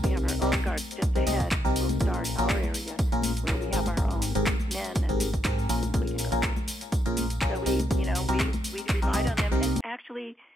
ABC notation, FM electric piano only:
X:1
M:4/4
L:1/16
Q:"Swing 16ths" 1/4=122
K:Bbdor
V:1 name="FM electric piano"
[C,CEGB]3 [C,CEGB]2 z4 [C,CEGB] [C,CEGe] z2 [C,CEGB]3 | [B,,DFAB]3 [B,,DFAB]2 z4 [B,,DFAB]2 z [DFAB]2 [A,,CGAB] z | [A,,CGAB]3 [A,,CGAB]2 z4 [A,,CGAB]2 z [CGAB]2 [B,,DFAB] z | [B,,DFAB]3 [B,,DFAB]2 z4 [B,,DFAB]2 z [DFAB]2 [C,CEGB] z |
[C,CEGB]3 [C,CEGB]2 z4 [C,CEGB] [C,CEGe] z2 [C,CEGB]3 |]